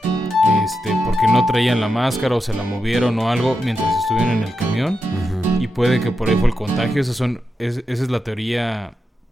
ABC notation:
X:1
M:4/4
L:1/8
Q:"Swing" 1/4=144
K:D
V:1 name="Mandolin"
f a2 b a a2 g- | g4- g z d e- | e g a a2 g2 f- | f6- f z |
d z6 z |]
V:2 name="Steel-string acoustic guitar"
[D,F,A,CF] z [D,F,A,CF] z [D,F,A,CF] z [D,F,A,CF] z | [G,B,DA] z [G,B,DA] z [G,B,DA] z [G,B,DA] z | [A,,E,G,CEA] z [A,,E,G,CEA] z [A,,E,G,CEA] z [A,,E,G,CEA] z | [D,F,A,CF] z [D,F,A,CF] z [D,F,A,CF] z [D,F,A,CF] z |
[D,F,A,CF] z6 z |]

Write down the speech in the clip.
Este, porque no traían la máscara o se la movieron o algo mientras estuvieron en el camión. Y puede que por ahí fue el contagio. Esa, son, esa es la teoría,